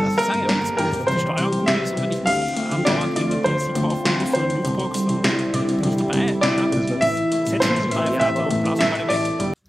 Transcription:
Already playing: fm bass G1, analog synth pad D3 A#3 C4 G4, synth pluck G3, grand piano A4
0.18 synth pluck A#3, grand piano A#4, closed hi-hat
0.34 fm bass G1, closed hi-hat
0.49 fm bass G1, synth pluck A4, kick, snare, closed hi-hat
0.77 fm bass G1, grand piano A#4, synth pluck G5, closed hi-hat
0.93 closed hi-hat
1.07 fm bass C2, synth pluck E3, analog synth pad E3 G3 C4, grand piano C5, kick, closed hi-hat
1.38 fm bass C2, synth pluck G3, closed hi-hat
1.53 closed hi-hat
1.66 fm bass C2, synth pluck G4, grand piano E5, kick, snare, closed hi-hat
1.97 fm bass C2, closed hi-hat
2.12 closed hi-hat
2.26 fm bass D2, analog synth pad D3 A3 C4 F4, synth pluck D3, grand piano F5, kick, closed hi-hat, crash
2.42 closed hi-hat
2.57 synth pluck A3, closed hi-hat
2.71 fm bass D2, closed hi-hat
2.85 fm bass D2, synth pluck F4, grand piano D5, snare, closed hi-hat
3.01 closed hi-hat
3.16 fm bass D2, synth pluck D5, closed hi-hat
3.31 closed hi-hat
3.44 fm bass D2, synth pluck D3, grand piano C5, kick, closed hi-hat
3.61 closed hi-hat
3.75 fm bass D2, synth pluck A3, kick, closed hi-hat
3.90 closed hi-hat
4.05 fm bass D2, synth pluck F4, snare, closed hi-hat
4.20 closed hi-hat
4.33 fm bass D2, grand piano C5, closed hi-hat
4.50 closed hi-hat
4.65 fm bass C2, synth pluck D3, analog synth pad G3 E4, kick, closed hi-hat
4.79 closed hi-hat
4.94 synth pluck G3, closed hi-hat
5.09 fm bass C2, closed hi-hat
5.24 fm bass C2, synth pluck E4, snare, closed hi-hat
5.39 closed hi-hat
5.54 fm bass C2, synth pluck D5, closed hi-hat
5.69 closed hi-hat
5.83 fm bass C2, synth pluck D3, kick, closed hi-hat
5.98 closed hi-hat
6.13 fm bass C2, synth pluck G3, kick, closed hi-hat
6.28 closed hi-hat
6.41 fm bass C2, synth pluck E4, grand piano D5, snare, closed hi-hat
6.58 closed hi-hat
6.72 fm bass C2, kick, closed hi-hat
6.88 closed hi-hat
7.01 fm bass A1, analog synth pad C3 E3 A3, synth pluck E3, grand piano E5, kick, closed hi-hat
7.17 closed hi-hat
7.32 synth pluck A3, closed hi-hat
7.47 fm bass A1, closed hi-hat
7.60 fm bass A1, synth pluck A4, grand piano C5, snare, closed hi-hat
7.76 closed hi-hat
7.91 fm bass A1, synth pluck E5, closed hi-hat
8.06 closed hi-hat
8.19 fm bass A1, synth pluck E3, grand piano E5, kick, closed hi-hat
8.36 closed hi-hat
8.51 fm bass A1, synth pluck A3, kick, closed hi-hat
8.65 closed hi-hat
8.79 fm bass A1, synth pluck A4, grand piano E5, snare, closed hi-hat
8.95 closed hi-hat
9.09 fm bass A1, grand piano D5, open hi-hat
9.25 closed hi-hat
9.40 fm bass G1, analog synth pad D3 A#3 G4, synth pluck G3, kick, closed hi-hat

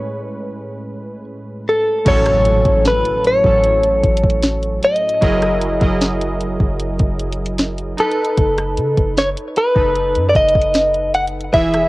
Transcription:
Already playing: synth keys A2 G#3 C#4 B4, clean electric guitar C#5
1.69 clean electric guitar A4
2.05 808-style bass A1, synth keys A2 F#3 C#4 A4, clean electric guitar C#5, kick, closed hi-hat, crash, impact
2.26 cross-stick, closed hi-hat
2.45 closed hi-hat
2.65 808-style bass A1, kick, closed hi-hat
2.85 clean electric guitar B4, snare, closed hi-hat
3.05 closed hi-hat
3.24 clean electric guitar C#5, closed hi-hat
3.44 808-style bass A1, synth keys A2 F#3 C#4 A4, kick
3.64 closed hi-hat
3.83 closed hi-hat
4.03 808-style bass A1, kick, closed hi-hat
4.17 closed hi-hat
4.23 kick
4.30 closed hi-hat
4.42 snare, closed hi-hat
4.63 closed hi-hat
4.83 clean electric guitar D#5, closed hi-hat
4.96 closed hi-hat
5.09 closed hi-hat
5.21 808-style bass F#1, synth keys F#3 E4 G#4 A#4 D#5, kick, closed hi-hat
5.42 cross-stick, closed hi-hat
5.61 closed hi-hat
5.80 808-style bass F#1, synth keys F#3 E4 G#4 A#4 D#5, kick, closed hi-hat
6.01 snare, closed hi-hat
6.21 closed hi-hat
6.41 closed hi-hat
6.60 808-style bass F#1, kick
6.80 closed hi-hat
6.99 808-style bass F#1, kick, closed hi-hat
7.19 closed hi-hat
7.33 closed hi-hat
7.46 closed hi-hat
7.58 snare, closed hi-hat
7.78 closed hi-hat
7.97 synth keys D#4 A4 B4, clean electric guitar A4, closed hi-hat
8.12 closed hi-hat
8.25 closed hi-hat
8.37 808-style bass F#1, kick, closed hi-hat
8.58 cross-stick, closed hi-hat
8.77 808-style bass C#3, closed hi-hat
8.97 808-style bass F#1, kick, closed hi-hat
9.17 clean electric guitar C#5, snare, closed hi-hat
9.37 closed hi-hat
9.56 clean electric guitar B4, closed hi-hat
9.75 808-style bass F#1, synth keys D#4 A4 B4, kick
9.96 closed hi-hat
10.15 808-style bass F#2, closed hi-hat
10.29 clean electric guitar D5
10.35 808-style bass F#1, clean electric guitar D#5, kick, closed hi-hat
10.49 closed hi-hat
10.55 kick
10.62 closed hi-hat
10.74 snare, closed hi-hat
10.94 closed hi-hat
11.14 clean electric guitar F#5, closed hi-hat
11.27 closed hi-hat
11.41 closed hi-hat
11.52 808-style bass E1, synth keys E3 E4 G#4 E5, clean electric guitar E5, kick, closed hi-hat
11.74 cross-stick, closed hi-hat

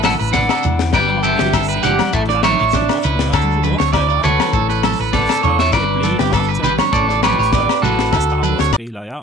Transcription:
Already playing: fingered electric bass A1, clean electric guitar A2 D3 D4
0.03 clean electric guitar A3 A4 F#5 A5, snare, high conga, low agogo, shekere
0.19 fingered electric bass A1, clean electric guitar B4, shekere
0.33 clean electric guitar D4 D5 F#5, kick, snare, low conga, shekere
0.49 clean electric guitar A4, snare, low agogo, shekere
0.63 fingered electric bass E2, clean electric guitar E4, low conga, shekere
0.79 snare
0.93 fingered electric bass G1, clean electric guitar G2 B3 D4 B4 D5 G5, kick, snare, low agogo, shekere
0.97 clean electric guitar G4
1.23 clean electric guitar B3 A4 E5 G5, high conga, shekere
1.39 fingered electric bass G1, clean electric guitar G4, snare, shekere
1.53 clean electric guitar D4 A4, kick, snare, low agogo, shekere
1.69 clean electric guitar B4, shekere
1.83 fingered electric bass G1, clean electric guitar G4 D5 F#5, snare, low conga, shekere
1.99 snare, high conga, low agogo, shekere
2.13 fingered electric bass A1, clean electric guitar A2 A4 E5, kick, shekere
2.29 clean electric guitar D5, snare
2.43 clean electric guitar A3 C#5 E5, snare, high conga, low agogo, shekere
2.59 fingered electric bass A1, clean electric guitar C#5, shekere
2.73 clean electric guitar D4, kick, snare, low conga, shekere
2.88 snare, low agogo, shekere
3.03 fingered electric bass C#2, clean electric guitar E4 B4, low conga, shekere
3.19 snare
3.33 fingered electric bass D2, clean electric guitar D3 A3 D4 F#4 A4, kick, snare, low agogo, shekere
3.63 clean electric guitar D4 B4, high conga, shekere
3.78 fingered electric bass D2, clean electric guitar C#5, snare, shekere
3.93 clean electric guitar E4 D5, kick, snare, low agogo, shekere
4.09 clean electric guitar F#4 D5, shekere
4.23 fingered electric bass D2, clean electric guitar F#4 A4 B4 C#5, low conga, shekere
4.40 snare, high conga, low agogo
4.53 fingered electric bass A1, clean electric guitar A2 A4, kick, shekere
4.69 clean electric guitar B4, snare
4.83 clean electric guitar A3 A4, snare, high conga, low agogo, shekere
4.99 fingered electric bass A1, clean electric guitar B4, shekere
5.13 clean electric guitar B3 A4 D5, kick, snare, low conga, shekere
5.29 clean electric guitar D4 A4, snare, low agogo, shekere
5.43 fingered electric bass E2, clean electric guitar E4 C#5, low conga, shekere
5.59 clean electric guitar C#5 E5, snare
5.72 fingered electric bass G1, clean electric guitar G2 B4 D5, kick, snare, low agogo, shekere
6.03 clean electric guitar B3 A4, snare, high conga, shekere
6.19 fingered electric bass G1, clean electric guitar G4, snare, shekere
6.33 clean electric guitar D4 A4, kick, snare, low agogo, shekere
6.49 clean electric guitar B4, shekere
6.63 fingered electric bass G#1, clean electric guitar G4 B4, low conga, shekere
6.78 clean electric guitar C#5, snare, high conga, low agogo, shekere
6.92 fingered electric bass A1, clean electric guitar A2 A4 D5, kick, shekere
7.09 clean electric guitar D5, snare, shekere
7.23 clean electric guitar A3 G4 B4 C#5, snare, high conga, low agogo, shekere
7.39 fingered electric bass A1, clean electric guitar C#5, shekere
7.53 clean electric guitar B3 D5, kick, snare, low conga, shekere
7.69 clean electric guitar D4, snare, low agogo, shekere
7.82 fingered electric bass A1, clean electric guitar E4 F#4 A4 B4, high conga, low conga, shekere
7.99 snare, shekere
8.13 fingered electric bass D2, clean electric guitar A4, muted clean electric guitar stroke, kick, snare, low agogo, shekere
8.30 shekere
8.43 clean electric guitar D4 B4, high conga, shekere
8.59 fingered electric bass D2, clean electric guitar C#5, snare, shekere
8.73 fingered electric bass D1, kick, snare, low agogo, shekere

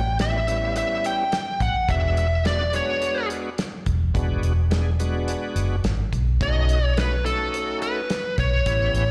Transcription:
Already playing: fingered electric bass A1, lead electric guitar G5
0.19 tonewheel organ G3 B3 C#4 E4, lead electric guitar E5, snare, closed hi-hat
0.47 tonewheel organ G3 B3 C#4 E4, closed hi-hat
0.76 lead electric guitar E5, closed hi-hat
1.04 lead electric guitar G5, closed hi-hat
1.32 snare, closed hi-hat
1.60 fingered electric bass A1, lead electric guitar F#5, kick, closed hi-hat
1.88 fingered electric bass E1, tonewheel organ G#3 B3 D4 F#4, lead electric guitar E5, kick, closed hi-hat
2.17 closed hi-hat
2.44 tonewheel organ G#3 B3 D4 F#4, lead electric guitar D5, snare, closed hi-hat
2.73 tonewheel organ G#3 B3 D4 F#4, lead electric guitar C#5, closed hi-hat
3.02 closed hi-hat
3.30 closed hi-hat
3.58 snare, closed hi-hat
3.86 fingered electric bass E1, kick, closed hi-hat
4.14 fingered electric bass E1, tonewheel organ G#3 B3 D4 F#4, kick, closed hi-hat
4.43 fingered electric bass E1, closed hi-hat
4.70 tonewheel organ G#3 B3 D4 G#4, snare, closed hi-hat
4.99 tonewheel organ G#3 B3 D4 F#4, closed hi-hat
5.28 closed hi-hat
5.55 fingered electric bass F#1, closed hi-hat
5.84 fingered electric bass G#1, snare, closed hi-hat
6.12 fingered electric bass B1, kick, closed hi-hat
6.41 fingered electric bass B1, tonewheel organ A3 C#4 D#4 F#4, lead electric guitar D#5, kick, closed hi-hat
6.69 closed hi-hat
6.88 lead electric guitar C#5
6.97 tonewheel organ A3 C#4 D#4 F#4, lead electric guitar B4, snare, closed hi-hat
7.25 tonewheel organ A3 C#4 D#4 F#4, lead electric guitar A4, closed hi-hat
7.54 closed hi-hat
7.82 lead electric guitar B4, closed hi-hat
8.10 snare, closed hi-hat
8.38 fingered electric bass B1, lead electric guitar C#5, kick, closed hi-hat
8.66 fingered electric bass A1, tonewheel organ B3 C#4 E4 G4, kick, closed hi-hat
8.94 fingered electric bass A1, closed hi-hat

